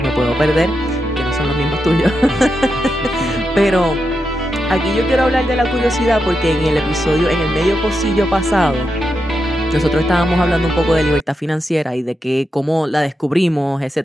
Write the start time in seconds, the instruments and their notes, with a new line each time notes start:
Already playing: string machine A4
0.04 detuned saw bass B1, clean electric guitar B3 D4, lead electric guitar D4, string machine D4 B4 F#5
0.19 clean electric guitar A3 D4
0.33 clean electric guitar B3 D4, lead electric guitar E4
0.47 clean electric guitar B3 D4
0.61 clean electric guitar A3 F#4
0.75 clean electric guitar B3
0.89 clean electric guitar B3 D4
1.03 clean electric guitar A3 B3
1.17 clean electric guitar B3, lead electric guitar F#4
1.31 clean electric guitar D4
1.45 clean electric guitar A3 D4, lead electric guitar A4
1.59 clean electric guitar B3
1.73 clean electric guitar D4 F#4, lead electric guitar A4
1.87 clean electric guitar A3 B3
2.01 clean electric guitar B3
2.15 clean electric guitar B3 D4
2.29 detuned saw bass E1, clean electric guitar B3 E4, string machine G4 B4 E5, lead electric guitar G4
2.43 clean electric guitar D4 G4
2.57 clean electric guitar E4 G4
2.71 clean electric guitar B3 E4, lead electric guitar G4
2.85 clean electric guitar D4 B4
2.99 clean electric guitar E4
3.13 clean electric guitar B3 E4, lead electric guitar E4
3.27 clean electric guitar D4 E4
3.41 clean electric guitar E4
3.55 clean electric guitar B3 G4
3.69 clean electric guitar D4 G4
3.83 clean electric guitar E4
3.97 clean electric guitar B3 B4
4.11 clean electric guitar D4 E4
4.25 clean electric guitar E4
4.39 clean electric guitar B3 E4
4.53 detuned saw bass B1, clean electric guitar A3 B3, string machine D4 A4 F#5, lead electric guitar D4
4.67 clean electric guitar B3 D4
4.81 clean electric guitar D4, lead electric guitar E4
4.95 clean electric guitar A3 B3
5.09 clean electric guitar B3 F#4
5.23 clean electric guitar B3 D4
5.37 clean electric guitar A3 B3
5.51 clean electric guitar B3
5.65 clean electric guitar B3 D4, lead electric guitar F#4
5.79 clean electric guitar A3 D4
5.93 clean electric guitar B3 D4, lead electric guitar A4
6.07 clean electric guitar B3 D4
6.21 clean electric guitar A3 F#4, lead electric guitar A4
6.35 clean electric guitar B3
6.49 clean electric guitar B3 D4
6.63 clean electric guitar A3 B3
6.77 detuned saw bass A1, clean electric guitar A3 C#4, string machine E4 C#5 G5, lead electric guitar G4
6.91 clean electric guitar C#4 E4
7.05 clean electric guitar A3 C#4
7.19 clean electric guitar A3 C#4, lead electric guitar G4
7.34 clean electric guitar E4
7.47 clean electric guitar A3
7.62 clean electric guitar A3 C#4, lead electric guitar E4
7.76 clean electric guitar A3 E4
7.90 clean electric guitar A3
8.04 clean electric guitar C#4
8.18 clean electric guitar C#4 E4
8.32 clean electric guitar A3
8.46 clean electric guitar C#4 E4
8.60 clean electric guitar A3 E4
8.74 clean electric guitar A3
8.88 clean electric guitar A3 C#4
9.02 detuned saw bass B1, clean electric guitar B3 D4, lead electric guitar D4, string machine D4 B4 F#5
9.16 clean electric guitar A3 D4
9.30 clean electric guitar B3 D4, lead electric guitar E4
9.44 clean electric guitar B3 D4
9.58 clean electric guitar A3 F#4
9.72 clean electric guitar B3
9.86 clean electric guitar B3 D4
10.00 clean electric guitar A3 B3
10.14 clean electric guitar B3, lead electric guitar F#4
10.28 clean electric guitar D4
10.42 clean electric guitar A3 D4
10.56 clean electric guitar B3
10.70 clean electric guitar D4 F#4, lead electric guitar A4
10.84 clean electric guitar A3 B3
10.98 clean electric guitar B3, lead electric guitar B4
11.12 clean electric guitar B3 D4